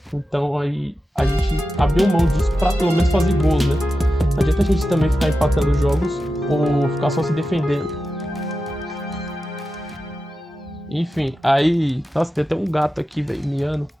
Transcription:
1.18 808-style bass F1, analog synth pad F3 G#3 G4, harp G4, violin section F5, kick, closed hi-hat
1.29 closed hi-hat
1.39 808-style bass F1, kick, closed hi-hat
1.49 closed hi-hat
1.58 harp G#4, closed hi-hat
1.70 closed hi-hat
1.79 808-style bass F1, harp A#4, kick
1.90 closed hi-hat
1.99 harp C5, snare, closed hi-hat
2.10 closed hi-hat
2.19 808-style bass F1, harp A#4, kick, closed hi-hat
2.30 closed hi-hat
2.39 808-style bass F1, harp G#4, kick, closed hi-hat
2.60 violin section E5, closed hi-hat
2.70 closed hi-hat
2.80 analog synth pad C#3 F4, harp F4, violin section F5, closed hi-hat
2.90 closed hi-hat
3.00 808-style bass C#2, kick, closed hi-hat
3.11 closed hi-hat
3.20 harp G4, closed hi-hat
3.31 closed hi-hat
3.40 808-style bass C#2, harp G#4, kick
3.51 closed hi-hat
3.60 harp A#4, snare, closed hi-hat
3.71 closed hi-hat
3.80 harp G#4, closed hi-hat
3.91 closed hi-hat
4.00 808-style bass C#2, harp G#4, kick, closed hi-hat
4.21 808-style bass C#3, kick, closed hi-hat
4.31 closed hi-hat
4.41 808-style bass C2, analog synth pad C3 G3 E4, harp G4, kick, closed hi-hat
4.52 closed hi-hat
4.61 808-style bass C2, kick, closed hi-hat
4.72 closed hi-hat
4.81 harp G#4, closed hi-hat
4.92 closed hi-hat
5.01 808-style bass C2, harp A#4, kick
5.12 closed hi-hat
5.21 harp C5, snare, closed hi-hat
5.32 closed hi-hat
5.41 808-style bass C2, harp A#4, kick, closed hi-hat
5.52 closed hi-hat
5.62 808-style bass C2, harp G#4, kick, closed hi-hat
5.82 closed hi-hat
5.92 closed hi-hat
6.02 analog synth pad C#3 A#3 F4, harp F4
6.42 harp G4
6.63 harp G#4
6.84 harp A#4
7.02 harp G#4
7.23 harp G#4
7.63 analog synth pad F3 G#3 G5, harp G#4

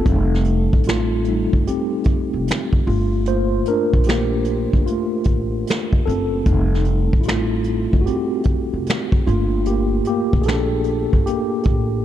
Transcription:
Already playing: tine electric piano C4 A4
0.06 upright bass F1, tine electric piano G3 A3 D#4, kick, closed hi-hat
0.35 snare
0.45 closed hi-hat
0.73 upright bass A1, kick
0.83 closed hi-hat
0.87 tine electric piano A3 F4, finger snap, snare
1.24 tine electric piano G3, closed hi-hat
1.28 tine electric piano A3 D#4
1.53 upright bass G1, kick
1.67 tine electric piano C4 G4, closed hi-hat
2.04 kick, closed hi-hat
2.33 upright bass F1
2.48 snare, closed hi-hat
2.52 finger snap
2.73 kick
2.87 upright bass G1, tine electric piano A3 F4, open hi-hat
3.26 tine electric piano A3 A#3 F4 C5, closed hi-hat
3.65 tine electric piano A#4, closed hi-hat
3.70 tine electric piano D4
3.93 upright bass A#1, kick
4.04 tine electric piano G4, closed hi-hat
4.09 tine electric piano A#3, finger snap, snare
4.45 closed hi-hat
4.73 upright bass G1, kick
4.86 tine electric piano A3 F4, closed hi-hat
5.24 upright bass A1, kick, closed hi-hat
5.67 snare, closed hi-hat
5.71 finger snap
5.93 kick
6.06 upright bass F#1, tine electric piano C4 A4, closed hi-hat
6.46 upright bass F1, tine electric piano G3 A3 D#4, kick, closed hi-hat
6.75 snare
6.85 closed hi-hat
7.13 upright bass A1, kick
7.21 tine electric piano E4, closed hi-hat
7.26 tine electric piano A3 F4, finger snap, snare
7.64 closed hi-hat
7.93 upright bass G1, kick
8.01 tine electric piano F#4
8.06 tine electric piano C4 G4, closed hi-hat
8.43 kick, closed hi-hat
8.73 upright bass F1
8.86 snare, closed hi-hat
8.91 finger snap
9.12 kick
9.27 upright bass G1, tine electric piano A3 A#3 F4, closed hi-hat
9.65 tine electric piano A#3 G4, closed hi-hat
10.05 tine electric piano G4, closed hi-hat
10.09 tine electric piano A#3
10.33 upright bass A#1, kick
10.42 tine electric piano G#4, closed hi-hat
10.46 tine electric piano D4 A4, finger snap, snare
10.84 closed hi-hat
11.13 upright bass G1, kick
11.26 tine electric piano A#3 G4, closed hi-hat
11.63 upright bass A1, kick, closed hi-hat

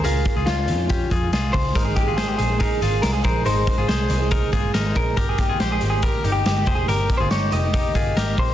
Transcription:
0.04 picked electric bass C#2, clean electric guitar F4 G#4 A#4, closed hi-hat
0.25 kick, closed hi-hat
0.36 picked electric bass C#2, clean electric guitar F4 G#4
0.46 picked electric bass C#2, clean electric guitar C#4 F4, snare, closed hi-hat
0.68 picked electric bass F2, closed hi-hat
0.89 clean electric guitar C#4 G4, kick, closed hi-hat
1.11 picked electric bass F2, clean electric guitar F4 G#4, kick, closed hi-hat
1.33 picked electric bass C2, clean electric guitar F4 G#4, snare, closed hi-hat
1.53 picked electric bass C#2, clean electric guitar C5, kick, open hi-hat
1.75 picked electric bass G#1, twelve-string acoustic guitar G#3 A#3 D#4 G#4 C5, clean electric guitar D#4 A#4, kick, closed hi-hat
1.85 clean electric guitar G#4
1.96 twelve-string acoustic guitar G#3 A#3 D#4 G#4 C5, clean electric guitar G4, kick, closed hi-hat
2.08 clean electric guitar F4 G#4
2.17 clean electric guitar G#4 C5, snare, closed hi-hat
2.28 clean electric guitar G4
2.38 picked electric bass A#1, twelve-string acoustic guitar G#3 A#3 D#4 G#4 C5, clean electric guitar G#4, closed hi-hat
2.59 clean electric guitar D#4 G#4 A#4, kick, closed hi-hat
2.81 picked electric bass G#1, twelve-string acoustic guitar G#3 A#3 D#4 G#4 C5, clean electric guitar F4 G#4, closed hi-hat
3.02 picked electric bass C2, clean electric guitar A#4, snare, closed hi-hat
3.13 twelve-string acoustic guitar G#3 A#3 D#4 G#4 C5, clean electric guitar G#4
3.24 picked electric bass A#1, clean electric guitar G#4 A#4 C5, kick, closed hi-hat
3.45 picked electric bass G#1, twelve-string acoustic guitar G#3 A#3 D#4 G#4 C5, clean electric guitar D#4 A#4 C5, closed hi-hat
3.67 twelve-string acoustic guitar G#3 A#3 D#4 G#4 C5, kick, closed hi-hat
3.78 picked electric bass G#1, clean electric guitar F4 G#4
3.88 picked electric bass C2, clean electric guitar G#4 C5, snare, closed hi-hat
4.09 picked electric bass C2, twelve-string acoustic guitar G#3 A#3 D#4 G#4 C5, closed hi-hat
4.31 clean electric guitar D#4 A#4, kick, closed hi-hat
4.52 picked electric bass G1, twelve-string acoustic guitar G#3 A#3 D#4 G#4 C5, clean electric guitar F4 G#4, kick, closed hi-hat
4.74 picked electric bass G#1, clean electric guitar D#4 A#4, snare, closed hi-hat
4.85 twelve-string acoustic guitar G#3 A#3 D#4 G#4 C5
4.95 picked electric bass A#1, clean electric guitar A#4, kick, closed hi-hat
5.16 picked electric bass G1, twelve-string acoustic guitar G3 A#3 D#4 G4, clean electric guitar G4 A#4, kick, closed hi-hat
5.29 clean electric guitar G#4
5.38 twelve-string acoustic guitar G3 A#3 D#4 G4, clean electric guitar G4, kick, closed hi-hat
5.49 clean electric guitar F4 G#4
5.60 picked electric bass A#1, clean electric guitar G4 C5, snare, closed hi-hat
5.72 clean electric guitar G#4
5.80 picked electric bass G#1, twelve-string acoustic guitar G3 A#3 D#4 G4, closed hi-hat
5.90 clean electric guitar G#4
6.02 clean electric guitar G4 A#4, kick, closed hi-hat
6.24 picked electric bass G1, twelve-string acoustic guitar G3 A#3 D#4 G4, clean electric guitar D#4 G4, closed hi-hat
6.32 clean electric guitar G4
6.45 picked electric bass G1, clean electric guitar G4, snare, closed hi-hat
6.56 twelve-string acoustic guitar G3 A#3 D#4 G4
6.66 picked electric bass F1, clean electric guitar G#4 C5, kick, closed hi-hat
6.75 clean electric guitar G#4
6.88 picked electric bass G1, twelve-string acoustic guitar G3 A#3 D#4 G4, clean electric guitar G4 A#4, closed hi-hat
7.09 twelve-string acoustic guitar G3 A#3 D#4 G4, kick, closed hi-hat
7.17 picked electric bass G1, clean electric guitar F4 G#4 C5
7.31 picked electric bass G1, clean electric guitar D#4 G4 C#5, snare, closed hi-hat
7.51 picked electric bass F1, twelve-string acoustic guitar G3 A#3 D#4 G4, clean electric guitar D#5, closed hi-hat
7.74 clean electric guitar D#4 G4, kick, closed hi-hat
7.94 picked electric bass G1, twelve-string acoustic guitar G3 A#3 D#4 G4, clean electric guitar F4 G#4, kick, closed hi-hat
8.16 picked electric bass G#1, clean electric guitar G4 A#4, snare, closed hi-hat
8.27 twelve-string acoustic guitar G3 A#3 D#4 G4
8.37 picked electric bass A#1, clean electric guitar C5, kick, open hi-hat

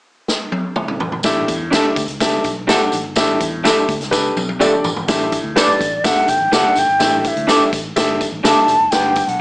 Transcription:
0.28 snare
0.52 high tom
0.76 mid tom
0.88 mid tom
1.00 floor tom
1.12 floor tom
1.23 fingered electric bass A1, grand piano A2 D4 G4 A4 E5, kick, snare, closed hi-hat, tambourine
1.48 fingered electric bass E2, kick, closed hi-hat, tambourine
1.71 clean electric guitar D4 G4 A4 E5, grand piano D4 G4 A4 E5, snare, closed hi-hat, tambourine
1.96 fingered electric bass D2, kick, closed hi-hat, tambourine
2.08 fingered electric bass C#2, closed hi-hat
2.20 grand piano D4 G4 A4 E5, kick, snare, closed hi-hat, tambourine
2.44 fingered electric bass B1, kick, closed hi-hat, tambourine
2.67 clean electric guitar D4 G4 A4 E5, grand piano D4 G4 A4 F#5, snare, closed hi-hat, tambourine
2.92 fingered electric bass A1, closed hi-hat, tambourine
3.04 fingered electric bass G1
3.16 fingered electric bass A1, grand piano A2 D4 G4 A4 E5, kick, snare, closed hi-hat, tambourine
3.41 fingered electric bass E2, kick, closed hi-hat, tambourine
3.64 grand piano D4 G4 A4 E5, clean electric guitar D4 G4 A4 E5, snare, closed hi-hat, tambourine
3.89 fingered electric bass D2, kick, closed hi-hat, tambourine
4.00 fingered electric bass C#2, snare, closed hi-hat
4.11 grand piano D4 G4 A4 B4, kick, snare, tambourine
4.36 fingered electric bass B1, high tom, tambourine
4.49 high tom
4.60 clean electric guitar D4 G4 A4 E5, grand piano D4 G4 A4 D5, mid tom, tambourine
4.84 fingered electric bass A1, floor tom, tambourine
4.96 fingered electric bass G#1, floor tom
5.08 fingered electric bass A1, grand piano A2 D4 G4 A4 E5, kick, snare, closed hi-hat, tambourine
5.32 kick, closed hi-hat, tambourine
5.44 fingered electric bass D2
5.56 grand piano D4 G4 A4 B4, clean electric guitar D4 G4 A4 D5, flute D5, snare, closed hi-hat, tambourine
5.68 muted fingered electric bass stroke
5.81 fingered electric bass A1, kick, closed hi-hat, tambourine
6.04 grand piano D4 G4 A4 E5, flute F#5, kick, snare, closed hi-hat, tambourine
6.28 fingered electric bass G1, flute G5, kick, closed hi-hat, tambourine
6.40 fingered electric bass A1
6.52 fingered electric bass C#2, clean electric guitar D4 G4 A4 D5, grand piano D4 G4 A4 E5, flute F#5, snare, closed hi-hat, tambourine
6.76 fingered electric bass G1, flute G5, closed hi-hat, tambourine
6.89 fingered electric bass G#1
6.99 fingered electric bass A1, grand piano A2 D4 G4 A4 E5, kick, snare, closed hi-hat, tambourine
7.24 flute E5, kick, closed hi-hat, tambourine
7.36 fingered electric bass D2, closed hi-hat
7.47 clean electric guitar D4 G4 A4 D5, grand piano D4 G4 A4 E5, snare, closed hi-hat, tambourine
7.60 muted fingered electric bass stroke
7.73 fingered electric bass A1, kick, closed hi-hat, tambourine
7.96 fingered electric bass G1, grand piano D4 G4 A4 E5, kick, snare, closed hi-hat, tambourine
8.21 kick, closed hi-hat, tambourine
8.32 fingered electric bass A1
8.44 fingered electric bass C#2, clean electric guitar D4 G4 A4 D5, grand piano D4 G4 A4 E5, flute A5, snare, closed hi-hat, tambourine
8.68 fingered electric bass F1, closed hi-hat, tambourine
8.80 fingered electric bass F#1
8.91 fingered electric bass G1, grand piano G2 D4 G4 B4 F#5, flute G5, kick, snare, closed hi-hat, tambourine
9.15 kick, closed hi-hat, tambourine
9.28 fingered electric bass B1, flute F#5, closed hi-hat

